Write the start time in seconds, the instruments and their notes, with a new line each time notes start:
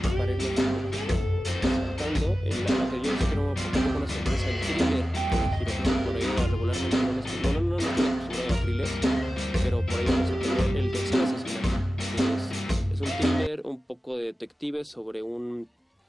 0.03 fingered electric bass C2, electric slide guitar G4, kick, closed hi-hat
0.40 overdriven electric guitar C3 G3 A#3 E4, closed hi-hat
0.56 fingered electric bass G1, snare, closed hi-hat
0.92 overdriven electric guitar C3 G3 A#3 E4, electric slide guitar A4, closed hi-hat
1.09 fingered electric bass F1, kick, closed hi-hat
1.45 overdriven electric guitar F3 C4 D#4 A4, electric slide guitar C5, closed hi-hat
1.62 fingered electric bass C2, kick, snare, closed hi-hat
1.98 overdriven electric guitar F3 C4 D#4 A4, closed hi-hat
2.02 electric slide guitar B4
2.15 fingered electric bass G1, kick, closed hi-hat
2.51 overdriven electric guitar G2 F3 B3 D4, closed hi-hat
2.67 fingered electric bass A1, tenor saxophone F4, snare, closed hi-hat
3.03 overdriven electric guitar G2 F3 B3 D4, tenor saxophone G4, snare, closed hi-hat
3.20 fingered electric bass B1, kick, closed hi-hat
3.56 overdriven electric guitar G2 F3 B3 D4, tenor saxophone F4, closed hi-hat
3.73 fingered electric bass D2, tenor saxophone G4, kick, snare, closed hi-hat
4.09 overdriven electric guitar G2 F3 B3 D4, closed hi-hat
4.25 fingered electric bass C2, kick, crash
4.61 overdriven electric guitar C3 G3 A#3 E4, closed hi-hat
4.78 fingered electric bass E2, snare, closed hi-hat
5.14 overdriven electric guitar C3 G3 A#3 E4, electric slide guitar G5, closed hi-hat
5.32 fingered electric bass D2, kick, snare, closed hi-hat
5.53 electric slide guitar D#5
5.67 overdriven electric guitar C3 G3 A#3 E4, electric slide guitar C5, closed hi-hat
5.84 fingered electric bass C2, electric slide guitar A#4, kick, snare, closed hi-hat
6.06 electric slide guitar G4
6.20 overdriven electric guitar C3 G3 A#3 E4, electric slide guitar D#4, snare, closed hi-hat
6.37 fingered electric bass F1, electric slide guitar F4, kick, closed hi-hat
6.73 overdriven electric guitar F3 C4 D#4 A4, closed hi-hat
6.90 fingered electric bass G#1, snare, closed hi-hat
7.25 overdriven electric guitar F3 C4 D#4 A4, closed hi-hat
7.43 fingered electric bass A1, kick, closed hi-hat
7.79 overdriven electric guitar F3 C4 D#4 A4, muted fingered electric bass stroke, snare, closed hi-hat
7.96 fingered electric bass A#1, snare, closed hi-hat
8.31 overdriven electric guitar F3 C4 D#4 A4, closed hi-hat
8.49 fingered electric bass C2, electric slide guitar A#4, kick, closed hi-hat
8.83 overdriven electric guitar C3 G3 A#3 E4, closed hi-hat
9.01 fingered electric bass D2, electric slide guitar D#5, snare, closed hi-hat
9.22 electric slide guitar C5
9.36 overdriven electric guitar C3 G3 A#3 E4, closed hi-hat
9.54 fingered electric bass E2, kick, closed hi-hat
9.88 overdriven electric guitar C3 G3 A#3 E4, electric slide guitar A#4, closed hi-hat
10.06 fingered electric bass F2, kick, snare, closed hi-hat
10.29 electric slide guitar G4
10.41 overdriven electric guitar C3 G3 A#3 E4, muted fingered electric bass stroke, snare, closed hi-hat
10.59 fingered electric bass G2, kick, closed hi-hat
10.80 electric slide guitar G4
10.93 overdriven electric guitar C3 G3 A#3 E4, closed hi-hat
11.11 fingered electric bass A2, snare, closed hi-hat
11.46 overdriven electric guitar C3 G3 A#3 E4, closed hi-hat
11.64 fingered electric bass A#2, kick, snare, closed hi-hat
11.99 overdriven electric guitar C3 G3 A#3 E4, closed hi-hat
12.16 fingered electric bass G2, snare, closed hi-hat
12.51 overdriven electric guitar C3 G3 A#3 E4, closed hi-hat
12.69 fingered electric bass A2, kick, closed hi-hat
13.03 overdriven electric guitar F3 C4 D#4 A4, electric slide guitar F5, closed hi-hat
13.21 fingered electric bass F2, electric slide guitar D#5, snare, closed hi-hat
13.42 electric slide guitar C5